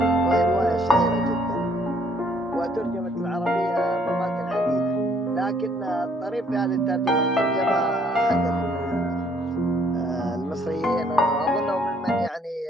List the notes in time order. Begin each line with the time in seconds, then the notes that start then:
Already playing: F1 F2 C3 C5 A5
0.00 A3 A4 F5
0.31 C4 A4 F5
0.61 A3
0.90 A#1 A#2 C#5 A#5
1.23 C#4
1.54 F3
1.86 C#4
2.19 F4
2.52 C#4
2.82 A#2
3.15 F3
3.45 C#4 A#4 F5
3.77 F4 C#5
4.06 F3 F4 C#5
4.51 G#4 D#5
4.65 C3
4.96 G#3
5.27 C4
5.87 D#4
6.48 C3
6.77 G3
7.07 E4 A#4 G5
7.37 G4 E5
7.61 F5
7.67 G3 G4 E5
8.15 A#4 F5
8.30 F2
8.61 C#3
8.91 F2
9.24 C3
9.56 F3
10.19 F#2
10.52 C#3
10.83 A#3 F#5 C6
11.18 C#5 A#5
11.46 C#4 C#5 G#5
12.07 G2 A#4 F5